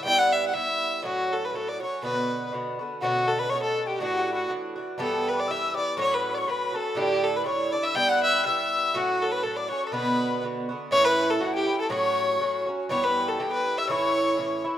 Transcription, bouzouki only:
0.04 G2 G3 B3 E4
0.53 G2 G3 B3 E4
1.03 A2 F#3 C#4 F#4
1.53 A2 F#3 C#4 F#4
1.80 F#3 C#4 F#4
2.03 B2 D3 B3 F#4
2.52 B2 D3 B3 F#4
2.79 D3 B3 F#4
3.02 B2 D3 C#4 F#4
3.51 B2 D3 C#4 F#4
4.00 A2 E3 D4 F#4
4.48 A2 E3 D4 F#4
4.76 E3 D4 F#4
4.98 G2 E3 B3 G4
5.47 G2 E3 B3 G4
5.74 E3 B3 G4
5.97 A2 F#3 C#4 F#4
6.46 A2 F#3 C#4 F#4
6.72 F#3 C#4 F#4
6.95 A2 D3 D4 E4
7.44 A2 D3 D4 E4
7.71 D3 D4 E4
7.95 G2 G3 B3 E4
8.44 G2 G3 B3 E4
8.94 A2 F#3 C#4 F#4
9.43 A2 F#3 C#4 F#4
9.70 F#3 C#4 F#4
9.92 B2 D3 B3 F#4
10.42 B2 D3 B3 F#4
10.69 D3 B3 F#4
10.91 A2 E3 C#4 E4
11.41 A2 E3 C#4 E4
11.67 E3 C#4 E4
11.90 A2 F#3 C#4 F#4
12.40 A2 F#3 C#4 F#4
12.66 F#3 C#4 F#4
12.89 G2 E3 B3 G4
13.39 G2 E3 B3 G4
13.88 A2 E3 C#4 E4
14.37 A2 E3 C#4 E4
14.64 E3 C#4 E4

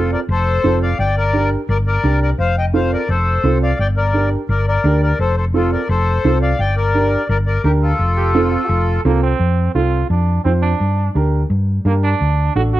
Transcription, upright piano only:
Already playing: C4 F4 A4
0.64 C4 F4 A4
1.33 D4 G4 A#4
2.04 D4 G4 A#4
2.74 C4 F4 A4
3.44 C4 F4 A4
4.14 D4 G4 A#4
4.84 D4 G4 A#4
5.54 C4 F4 A4
6.25 C4 F4 A4
6.94 D4 G4 A#4
7.64 D4 G4 A#4
8.35 C4 F4 A4
9.05 C4 F4 A4
9.75 C4 F4 A4
10.45 C4 F4 C5
11.15 D4 G4 A#4
11.85 D4 G4 A#4
12.55 D4 F#4 A4

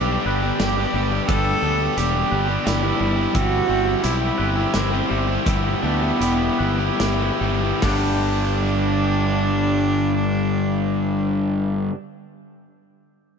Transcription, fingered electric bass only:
Already playing: B1
0.26 G1
0.60 G1
0.94 G1
1.29 G1
1.62 D2
1.97 E1
2.32 G1
2.67 G1
3.01 G1
3.35 G1
3.69 G1
4.05 B1
4.39 G1
4.75 G1
5.11 G1
5.47 G1
5.83 D2
6.20 E1
6.60 G1
7.00 G1
7.41 G1
7.84 G1

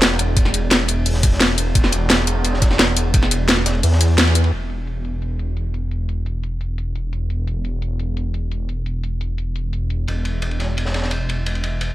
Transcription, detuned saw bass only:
Already playing: E1
0.37 E1
1.75 E1
3.14 E1
3.66 E1
3.83 E2
4.53 E1
10.08 E1

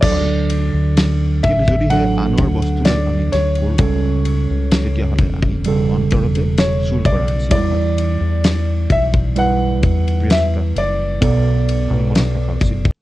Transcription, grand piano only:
0.01 D5
1.43 E5
1.90 F#5
2.85 D5
3.32 C#5
6.59 C#5
7.06 D5
7.51 D5
8.92 E5
9.39 F#5
10.32 E5
10.78 D5

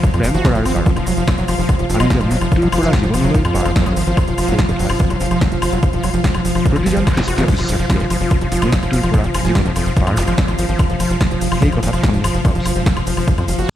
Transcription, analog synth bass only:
0.14 F2
0.24 F1
0.34 F#1
0.55 G#1
0.66 G#1
0.76 G#1
0.97 F1
1.07 F1
1.17 F1
1.38 F1
1.48 F1
1.59 F1
1.79 F1
1.90 F1
2.00 F1
2.21 F1
2.31 F1
2.41 F1
2.62 F1
2.72 F1
2.83 F1
3.03 F1
3.14 F1
3.24 F1
3.45 F2
3.55 F1
3.66 F#1
3.86 G#1
3.97 G#1
4.07 G#1
4.28 F1
4.38 F1
4.48 F1
4.69 F1
4.79 F1
4.90 F1
5.10 F1
5.21 F1
5.31 F1
5.52 F1
5.62 F1
5.72 F1
5.93 F1
6.03 F1
6.14 F1
6.34 F1
6.45 F1
6.55 F1
6.76 G#1
6.86 G#1
6.97 G#1
7.17 F1
7.28 F1
7.38 F1
7.59 F1
7.69 F1
7.79 F1
8.00 F1
8.10 F1
8.21 F1
8.41 F1
8.52 F1
8.62 F1
8.83 F1
8.93 F1
9.03 F1
9.24 F1
9.34 F1
9.45 F1
9.66 F1
9.76 F1
9.86 F1
10.07 F2
10.17 F1
10.28 F#1
10.48 G#1
10.59 G#1
10.69 G#1
10.90 F1
11.00 F1
11.10 F1
11.31 F1
11.41 F1
11.52 F1
11.72 F1
11.83 F1
11.93 F1
12.14 F1
12.24 F1
12.35 F1
12.55 F1
12.66 F1
12.76 F1
12.97 F1
13.07 F1
13.17 F1
13.38 F2
13.48 F1
13.59 F#1

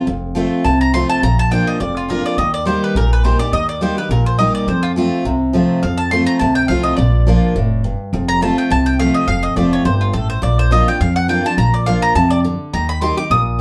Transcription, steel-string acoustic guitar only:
0.07 F2
0.35 F3 A3 C4 F4
0.65 C3
0.93 F3 A3 C4 F4
1.23 A#2
1.51 F3 A#3 D4 F4
1.80 F2
2.09 F3 A#3 D4 F4
2.38 D#3
2.65 G3 A#3 D#4 G4
2.96 A#2
3.24 G3 A#3 D#4 G4
3.39 D#4 G4
3.81 G3 A#3 D#4 G4
3.97 D#4 G4
4.11 A#2
4.38 G3 A#3 D#4 G4
4.68 F2
4.96 F3 A3 C4 F4
5.25 C3
5.53 F3 A3 C4 F4
5.83 F2
6.12 F3 A3 C4 F4
6.41 C3
6.69 F3 A3 C4 F4
6.98 A#2
7.27 F3 A#3 D4 F4
7.56 A2
7.84 G2
8.13 F2
8.41 F3 A3 C4 F4
8.70 C3
8.99 F3 A3 C4 F4
9.28 F2
9.56 F3 A3 C4 F4
9.85 G2
10.13 A2
10.42 A#2
10.71 F3 A#3 D4 F4
10.88 D4 F4
11.01 F2
11.28 F3 A#3 D4 F4
11.44 D4 F4
11.58 A#2
11.86 F3 A#3 D4 F4
12.16 C3
12.44 D3
12.74 D#3
13.01 G3 A#3 D#4 G4
13.17 D#4 G4
13.31 A#2

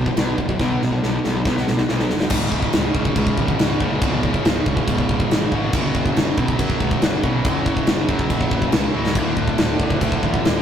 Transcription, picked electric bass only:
Already playing: B1
0.18 B1
0.38 F#1
0.60 B1
0.83 B1
1.04 B1
1.26 B1
1.46 B1
1.69 B1
1.90 B1
2.11 F#1
2.31 C#1
2.52 C#1
2.75 C#1
2.95 F#1
3.16 C#2
3.39 G#1
3.60 C#1
3.81 F#1
4.02 C#1
4.45 C#1
4.66 C#2
4.89 C#1
5.09 C#1
5.33 G#1
5.52 G#1
5.74 F#1
5.95 F#1
6.18 F#1
6.38 B1
6.60 F#2
6.81 C#2
7.04 F#1
7.24 B1
7.45 F#1
7.89 F#1
8.09 F#2
8.30 F#1
8.52 F#1
8.73 C#2
8.95 C#1
9.16 D1
9.38 D1
9.59 D1
9.80 F#1
10.02 D2
10.23 A1
10.47 D1

